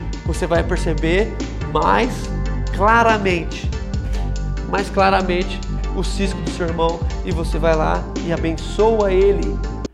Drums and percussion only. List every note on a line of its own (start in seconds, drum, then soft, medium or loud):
0.13 snare soft
0.13 closed hi-hat medium
0.26 kick loud
0.34 open hi-hat medium
0.55 kick loud
0.55 closed hi-hat medium
0.76 closed hi-hat medium
0.98 closed hi-hat medium
1.19 open hi-hat medium
1.40 snare loud
1.40 closed hi-hat medium
1.61 kick medium
1.61 closed hi-hat medium
1.82 closed hi-hat medium
2.03 open hi-hat loud
2.24 closed hi-hat medium
2.46 closed hi-hat medium
2.67 closed hi-hat medium
2.88 open hi-hat medium
3.09 snare loud
3.09 closed hi-hat medium
3.30 kick medium
3.30 closed hi-hat medium
3.52 snare soft
3.52 closed hi-hat medium
3.64 kick loud
3.72 kick medium
3.72 open hi-hat medium
3.94 kick loud
3.94 closed hi-hat medium
4.15 closed hi-hat medium
4.36 closed hi-hat medium
4.57 open hi-hat medium
4.78 snare loud
4.78 closed hi-hat medium
4.99 kick medium
4.99 closed hi-hat medium
5.20 closed hi-hat medium
5.41 open hi-hat loud
5.63 closed hi-hat medium
5.84 closed hi-hat medium
6.05 closed hi-hat medium
6.26 open hi-hat medium
6.47 snare loud
6.47 closed hi-hat medium
6.68 kick medium
6.68 closed hi-hat medium
6.89 snare soft
6.89 closed hi-hat medium
7.02 kick loud
7.10 open hi-hat medium
7.31 kick loud
7.31 closed hi-hat medium
7.52 closed hi-hat medium
7.74 closed hi-hat medium
7.95 open hi-hat medium
8.16 snare loud
8.16 closed hi-hat medium
8.37 kick medium
8.37 closed hi-hat medium
8.58 closed hi-hat medium
8.79 open hi-hat medium
9.00 closed hi-hat medium
9.21 closed hi-hat medium
9.43 closed hi-hat medium
9.64 open hi-hat medium